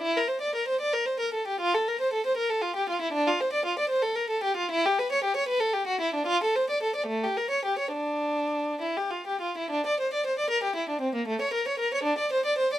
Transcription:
\new Staff \with { instrumentName = "Violin" } { \time 6/8 \key f \major \tempo 4. = 77 e'16 bes'16 c''16 d''16 bes'16 c''16 d''16 bes'16 c''16 bes'16 a'16 g'16 | f'16 a'16 bes'16 c''16 a'16 c''16 bes'16 a'16 f'16 g'16 f'16 e'16 | \key d \minor d'16 f'16 c''16 d''16 f'16 d''16 c''16 a'16 bes'16 a'16 g'16 f'16 | e'16 g'16 b'16 cis''16 g'16 cis''16 b'16 a'16 g'16 fis'16 e'16 d'16 |
f'16 a'16 c''16 d''16 a'16 d''16 a16 g'16 bes'16 cis''16 g'16 cis''16 | d'4. e'16 g'16 f'16 g'16 f'16 e'16 | d'16 d''16 c''16 d''16 c''16 d''16 bes'16 g'16 e'16 d'16 c'16 bes16 | a16 cis''16 bes'16 cis''16 bes'16 cis''16 d'16 d''16 c''16 d''16 c''16 d''16 | }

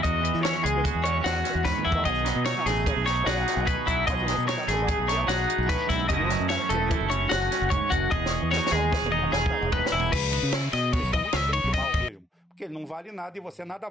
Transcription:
<<
  \new Staff \with { instrumentName = "Clean electric guitar" } { \time 5/4 \key e \major \tempo 4 = 149 dis''4 cis''8 gis'4 cis''8 fis'4 b'8 e'8 | dis''4 cis''8 gis'4 cis''8 fis'4 b'8 e'8 | dis''4 cis''8 gis'4 cis''8 fis'4 b'8 e'8 | dis''4 cis''8 a'4 cis''8 fis'4 cis''8 fis'8 |
dis''4 cis''8 gis'4 dis''8 gis'4 b'8 e'8 | b'4 r8 dis''8 cis''8 dis''8 e''8 cis''8 dis''4 | }
  \new Staff \with { instrumentName = "Clean electric guitar" } { \time 5/4 \key e \major << { fis'4 cis'8 gis8 fis'8 cis'8 fis'8 cis'4. | gis'4 dis'8 a8 gis'8 dis'8 gis'8 dis'8 gis'4 | gis'4 dis'8 a8 gis'8 dis'8 gis'8 dis'4. | <fis a cis' e'>4 cis'8 a8 e'8 cis'8 fis'8 cis'4. |
gis'4 dis'8 gis8 gis'8 dis'8 gis'8 dis'4. | r1 r4 | } \\ { e,8 e2.~ e8 gis,8 a,8 | b,8 fis2.~ fis8 b,8 fis8 | b,8 fis2.~ fis8 a,8 gis,8 | fis,8 fis2.~ fis8 gis,8 fis,8 |
e,1 a,8 b,8 | r1 r4 | } >> }
  \new Staff \with { instrumentName = "Fingered electric bass" } { \clef bass \time 5/4 \key e \major e,8. e8 r16 cis,8. e,8. e,8 r16 e,8 r16 e,8 | b,,8. b,8 r16 a,,8. b,,8. b,,8 r16 b,,8 r16 b,,8 | b,,8. b,8 r16 a,,8. b,,8. b,,8 r16 b,,8 r16 b,,8 | fis,,8. fis,8 r16 e,,8. fis,,8. fis,,8 r16 fis,,8 r16 fis,,8 |
e,,8. e,8 r16 dis,8. e,,8. e,,8 r16 e,,8 r16 e,,8 | cis,8. cis8. b,8. b,,8 r16 cis,8. b,,8 r16 gis,,16 r16 | }
  \new DrumStaff \with { instrumentName = "Drums" } \drummode { \time 5/4 <hh bd>8 hh8 <hh sn>8 hh8 <hh bd>8 hh8 <hh sn>8 <hh sn>8 \tuplet 3/2 { <bd sn>8 toml8 bd8 } | <hh bd>8 <hh sn>8 <hh sn>8 <hh sn>8 <hh bd>8 <hh sn>8 <hh sn>8 <hh sn>8 <hh bd>8 <hh bd>8 | <hh bd>8 <hh sn>8 <hh sn>8 <hh sn>8 <hh bd>8 <hh sn>8 <hh sn>8 hh8 <hh bd sn>8 <hh bd sn>8 | <hh bd>8 <hh sn>8 <hh sn>8 hh8 <hh bd>8 hh8 <hh sn>8 <hh sn>8 <hh bd>8 <hh bd>8 |
\tuplet 3/2 { <bd tommh>8 sn8 r8 sn8 sn8 r8 <bd sn>8 toml8 r8 sn8 bd8 r8 <bd tomfh>8 sn8 tomfh8 } | <cymc bd>8 cymr8 <cymr sn>8 <cymr sn>8 <bd cymr>8 <bd cymr>8 <cymr sn>8 cymr8 <bd cymr sn>8 <bd cymr>8 | }
>>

